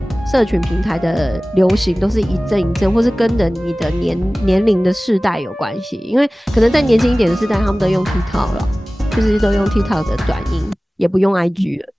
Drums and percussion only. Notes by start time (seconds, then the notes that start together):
0.10 kick, closed hi-hat
0.37 closed hi-hat
0.63 finger snap, kick, closed hi-hat
0.90 closed hi-hat
1.17 kick, closed hi-hat
1.43 closed hi-hat
1.70 finger snap, kick, closed hi-hat
1.96 closed hi-hat
2.23 kick, closed hi-hat
2.49 closed hi-hat
2.75 finger snap, kick, closed hi-hat
3.02 closed hi-hat
3.29 kick, closed hi-hat
3.55 closed hi-hat
3.82 finger snap, kick, closed hi-hat
4.09 closed hi-hat
4.35 kick, snare
6.47 kick, closed hi-hat, crash, shaker
6.60 shaker
6.74 open hi-hat, shaker
6.87 shaker
6.99 kick, snare, clap, closed hi-hat, shaker
7.14 shaker
7.27 open hi-hat, shaker
7.40 shaker
7.54 kick, closed hi-hat, shaker
7.67 shaker
7.80 open hi-hat, shaker
7.93 shaker
8.06 kick, snare, clap, closed hi-hat, shaker
8.20 shaker
8.33 open hi-hat, shaker
8.47 shaker
8.60 kick, closed hi-hat, shaker
8.73 shaker
8.86 open hi-hat, shaker
9.00 shaker
9.12 kick, snare, clap, closed hi-hat, shaker
9.26 shaker
9.39 open hi-hat, shaker
9.53 shaker
9.66 kick, closed hi-hat, shaker
9.79 shaker
9.93 open hi-hat, shaker
10.06 shaker
10.18 kick, snare, clap, closed hi-hat, shaker
10.32 shaker
10.46 open hi-hat, shaker
10.59 shaker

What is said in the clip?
社群平台的流行都是一阵一阵，或是跟着你的年年龄的世代有关系。因为可能在年轻一点的世代，他们都用 TikTok 了，就是都用 TikTok 的短音，也不用 IG 了。